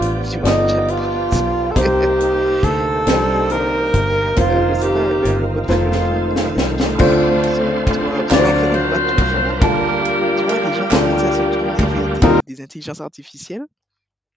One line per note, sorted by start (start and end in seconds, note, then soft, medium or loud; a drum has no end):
0.00 0.41 A1 medium
0.00 0.40 G2 soft
0.00 1.72 F3 soft
0.00 0.20 B3 medium
0.00 1.72 B3 soft
0.00 0.20 D4 medium
0.00 0.19 F4 medium
0.00 0.21 F4 medium
0.00 0.21 G4 medium
0.00 1.74 G4 medium
0.00 0.21 D5 medium
0.00 1.72 D5 medium
0.00 closed hi-hat soft
0.43 1.28 G1 medium
0.43 1.52 B3 medium
0.43 0.92 D#4 medium
0.43 1.52 F4 soft
0.43 1.52 G4 soft
0.43 1.53 A4 medium
0.43 1.52 D5 soft
0.43 snare medium
0.43 closed hi-hat medium
0.88 1.72 F4 medium
0.88 closed hi-hat soft
1.32 1.73 B1 medium
1.32 kick medium
1.32 closed hi-hat soft
1.71 2.83 A#3 medium
1.71 4.34 C4 soft
1.71 2.83 C4 medium
1.71 4.33 D#4 medium
1.71 4.34 G4 medium
1.71 1.80 A4 medium
1.75 2.60 C2 medium
1.75 3.03 C3 soft
1.75 4.34 A#3 soft
1.75 2.84 D#4 medium
1.75 2.84 G4 medium
1.75 2.65 G4 medium
1.75 2.84 C5 medium
1.75 kick medium
1.75 closed hi-hat medium
2.20 closed hi-hat soft
2.63 3.04 D2 medium
2.63 3.53 A4 medium
2.63 kick medium
2.63 closed hi-hat soft
3.06 3.90 C2 medium
3.06 4.14 A#3 medium
3.06 4.15 C4 soft
3.06 3.13 D4 soft
3.06 4.15 G4 soft
3.06 4.15 C5 medium
3.06 snare medium
3.06 closed hi-hat medium
3.13 4.18 D#4 soft
3.50 4.39 A#4 medium
3.50 closed hi-hat soft
3.94 4.34 G1 medium
3.94 kick medium
3.94 closed hi-hat soft
4.35 5.21 F1 medium
4.35 5.67 D#3 medium
4.35 5.45 A#3 medium
4.35 5.69 A#3 soft
4.35 5.45 C4 medium
4.35 5.67 C4 soft
4.35 5.45 D#4 medium
4.35 5.45 F4 medium
4.35 5.67 F4 medium
4.35 5.45 C5 medium
4.35 kick loud
4.35 closed hi-hat medium
4.40 4.84 F4 medium
4.81 5.42 G4 medium
4.81 closed hi-hat soft
5.25 5.65 G1 medium
5.25 closed hi-hat soft
5.68 6.52 F1 medium
5.68 7.00 D#3 medium
5.68 6.76 A3 medium
5.68 6.99 A3 soft
5.68 6.98 C4 soft
5.68 6.77 C4 soft
5.68 6.77 D#4 soft
5.68 6.99 F4 medium
5.68 6.77 F4 medium
5.68 6.64 F4 medium
5.68 6.77 C5 medium
5.68 snare soft
5.92 snare soft
6.36 snare medium
6.57 6.97 C2 medium
6.57 snare medium
6.80 snare medium
6.98 8.27 D2 loud
6.98 8.26 D3 medium
6.98 8.07 A3 medium
6.98 8.31 A3 medium
6.98 8.07 C4 medium
6.98 8.28 C4 medium
6.98 8.07 D4 medium
6.98 8.29 D4 medium
6.98 8.07 F4 medium
6.98 8.31 F4 medium
6.98 8.07 C5 medium
6.98 8.31 C5 medium
6.98 kick loud
6.98 crash medium
7.43 ride bell soft
7.87 kick medium
7.87 ride bell medium
8.29 9.14 D2 loud
8.29 9.58 D3 medium
8.29 9.61 F#3 medium
8.29 9.39 F#3 medium
8.29 9.38 A#3 medium
8.29 9.61 C4 medium
8.29 9.59 D4 medium
8.29 9.38 D4 medium
8.29 9.61 A#4 medium
8.29 8.38 B4 medium
8.29 9.61 F5 medium
8.29 9.38 F5 medium
8.29 snare medium
8.29 clap medium
8.29 ride bell medium
8.33 8.75 F4 medium
8.33 8.74 F#4 medium
8.33 8.73 D5 loud
8.38 9.42 C5 medium
8.74 9.58 F4 medium
8.74 9.58 F#4 medium
8.74 9.58 C5 loud
8.74 ride bell soft
9.18 9.62 C2 medium
9.18 kick medium
9.18 ride bell medium
9.60 10.88 D2 loud
9.60 10.89 D3 medium
9.60 12.18 G3 medium
9.60 10.69 G3 medium
9.60 9.68 A3 medium
9.60 12.18 A#3 medium
9.60 12.18 D4 medium
9.60 10.69 D4 medium
9.60 12.18 F4 medium
9.60 10.89 F4 medium
9.60 10.70 F4 medium
9.60 12.18 G4 medium
9.60 10.89 G4 medium
9.60 10.46 A#4 loud
9.60 10.70 A5 medium
9.60 kick loud
9.60 ride bell medium
9.68 10.72 A#3 medium
10.05 ride bell soft
10.48 10.89 A#4 medium
10.48 ride bell medium
10.90 11.75 D2 medium
10.90 11.99 G3 medium
10.90 11.99 A#3 medium
10.90 12.19 A#3 medium
10.90 11.99 D4 medium
10.90 12.00 F4 medium
10.90 11.89 G4 medium
10.90 11.99 A4 medium
10.90 snare medium
10.90 clap loud
10.90 ride bell medium
11.35 ride bell soft
11.79 12.19 D2 medium
11.79 kick medium
11.79 ride bell medium
12.22 12.40 D#2 loud
12.22 12.40 D#3 medium
12.22 12.29 F#3 medium
12.22 12.40 G3 medium
12.22 12.40 C4 medium
12.22 12.40 D#4 medium
12.22 12.40 F4 medium
12.22 12.30 A4 medium
12.22 12.40 A#4 loud
12.22 kick loud
12.22 ride bell medium
12.28 12.40 G3 medium
12.28 12.40 A#4 medium